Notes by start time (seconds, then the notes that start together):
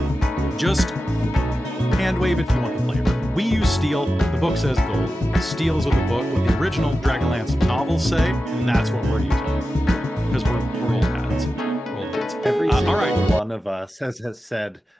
Already playing: C#2 C#3 A3 B3 D#4
0.08 muted clean electric guitar stroke, closed hi-hat, high conga
0.21 A3 C#4 D#4 B4, muted clean electric guitar stroke, kick, closed hi-hat
0.37 C#2 A3 D#4 F#4 C#5, closed hi-hat
0.50 muted clean electric guitar stroke, open hi-hat, muted conga
0.65 C#2, muted clean electric guitar stroke, closed hi-hat, high conga
0.78 A3 C#4 D#4 B4, muted clean electric guitar stroke, kick, snare, closed hi-hat
0.94 muted clean electric guitar stroke, closed hi-hat, high conga
1.07 A1, open hi-hat
1.22 muted clean electric guitar stroke, closed hi-hat, low conga
1.34 B1 A3 C#4 D#4 F#4 A4 C#5, kick, closed hi-hat, low conga
1.50 muted clean electric guitar stroke, closed hi-hat
1.64 A3 D#4 F#4 D#5, open hi-hat, muted conga
1.79 B2 A3 D#4 F#4 C#5, closed hi-hat
1.91 B1 A3 C#4 D#4 B4, kick, snare, closed hi-hat, muted conga
2.08 muted clean electric guitar stroke, closed hi-hat
2.20 C#2 A3 D#4 F#4 C#5, open hi-hat, muted conga, low conga
2.36 closed hi-hat, high conga
2.48 B2 A3 C#4 D4 B4, muted clean electric guitar stroke, kick, closed hi-hat, muted conga
2.56 D#4
2.63 A3 D#4 F#4 C#5, closed hi-hat
2.77 B2, muted clean electric guitar stroke, open hi-hat
2.92 B1, muted clean electric guitar stroke, closed hi-hat, high conga
3.05 B2 A3 C#4 D#4 B4, muted clean electric guitar stroke, kick, snare, closed hi-hat, muted conga
3.21 B1, muted clean electric guitar stroke, closed hi-hat, high conga
3.36 open hi-hat
3.49 E1, muted clean electric guitar stroke, closed hi-hat, low conga
3.62 F#1 C#3 F#3 C#4 E4 A4 C#5, kick, closed hi-hat, muted conga, low conga
3.77 muted clean electric guitar stroke, closed hi-hat
3.92 C#4 E4 A4 D#5, open hi-hat, muted conga
4.05 F#2 C#4 E4 A4 C#5, closed hi-hat
4.19 E2 F#3 C#4 E4 G#4, kick, snare, closed hi-hat
4.35 muted clean electric guitar stroke, closed hi-hat
4.48 A1 C#4 E4 A4 C#5, open hi-hat, muted conga, low conga
4.64 muted clean electric guitar stroke, closed hi-hat, high conga
4.77 F#3 C#4 E4 A4, muted clean electric guitar stroke, kick, closed hi-hat, muted conga
4.92 A1 C#4 E4 A4 C#5, closed hi-hat
5.06 muted clean electric guitar stroke, open hi-hat, muted conga
5.21 A1, muted clean electric guitar stroke, closed hi-hat, high conga
5.33 F#3 C#4 E4 A4, muted clean electric guitar stroke, kick, snare, closed hi-hat
5.50 muted clean electric guitar stroke, closed hi-hat, high conga
5.63 E1, open hi-hat
5.78 muted clean electric guitar stroke, closed hi-hat, low conga
5.90 F#1 F#3 C#4 E4 G#4 A4 C#5, kick, closed hi-hat, low conga
5.99 A4
6.07 muted clean electric guitar stroke, closed hi-hat
6.20 C#4 E4 A4 D#5, open hi-hat
6.35 F#2 C#4 E4 A4 C#5, closed hi-hat
6.47 F#1 F#3 C#4 E4 A4, kick, snare, closed hi-hat, muted conga
6.64 muted clean electric guitar stroke, closed hi-hat
6.76 A1 C#4 E4 A4 C#5, open hi-hat, muted conga, low conga
6.92 muted clean electric guitar stroke, closed hi-hat, high conga
7.04 F#3 C#4 E4 G4, muted clean electric guitar stroke, kick, closed hi-hat, muted conga
7.12 G#4
7.21 E2 C#4 E4 A4 C#5, closed hi-hat
7.34 muted clean electric guitar stroke, open hi-hat
7.48 C#2, muted clean electric guitar stroke, closed hi-hat, high conga
7.61 F#2 F#3 C#4 E4 G#4, muted clean electric guitar stroke, kick, snare, closed hi-hat, muted conga
7.69 A4
7.77 muted clean electric guitar stroke, closed hi-hat, high conga
7.90 E2, open hi-hat
8.05 A1, muted clean electric guitar stroke, closed hi-hat, low conga
8.17 B1 A3 B3 C#4 D#4 A4 C#5, kick, closed hi-hat, low conga
8.26 B4
8.32 muted clean electric guitar stroke, closed hi-hat
8.45 B3 D#4 A4 D#5, open hi-hat
8.60 B2 B3 D#4 A4 C#5, closed hi-hat
8.74 A2 A3 C#4 D#4 B4, kick, snare, closed hi-hat
8.89 muted clean electric guitar stroke, closed hi-hat
9.02 C#2 B3 D#4 A4 C#5, open hi-hat, muted conga, low conga
9.18 muted clean electric guitar stroke, closed hi-hat, high conga
9.30 A3 C#4 D#4 B4, muted clean electric guitar stroke, kick, closed hi-hat, muted conga
9.45 C#2 B3 D#4 A4 C#5, closed hi-hat
9.60 muted clean electric guitar stroke, open hi-hat
9.75 C#2, muted clean electric guitar stroke, closed hi-hat, high conga
9.87 A3 C#4 D#4 B4, muted clean electric guitar stroke, kick, snare, closed hi-hat
10.02 muted clean electric guitar stroke, closed hi-hat, high conga
10.16 A1, open hi-hat
10.31 muted clean electric guitar stroke, closed hi-hat, low conga
10.44 B1 A3 B3 C#4 D#4 A4 B4 C#5, kick, closed hi-hat, muted conga, low conga
10.60 muted clean electric guitar stroke, closed hi-hat
10.73 B3 D#4 A4 D#5, open hi-hat, muted conga
10.88 B2 B3 D#4 A4 C#5, closed hi-hat
11.02 B1 A3 C#4 D#4 B4, kick, snare, closed hi-hat
11.16 muted clean electric guitar stroke, closed hi-hat
11.29 C#2 B3 D#4 A4 C#5, open hi-hat, low conga
11.44 muted clean electric guitar stroke, closed hi-hat, high conga
11.57 A3 B3 C#4 D#4 G#4 A4 C#5
11.73 muted clean electric guitar stroke
11.86 B4, muted clean electric guitar stroke
12.02 B3 D#4 A4 C#5
12.13 A3 C#4 D#4 A4 D#5, muted clean electric guitar stroke
12.17 A4
12.21 B4
12.29 muted clean electric guitar stroke
12.43 G#4 F#5
12.57 muted clean electric guitar stroke
12.70 F#1 D#3 A3 D#4 F#4 G#4 C#5 F#5, kick, crash, low conga
12.86 F#3 A3 C#4 D#4 G#4, muted clean electric guitar stroke, closed hi-hat
12.99 A3 D#4 G#4 B4 D#5, open hi-hat
13.15 F#2 A3 D#4 G#4 C#5, closed hi-hat
13.29 D#2 C#5, kick, snare, closed hi-hat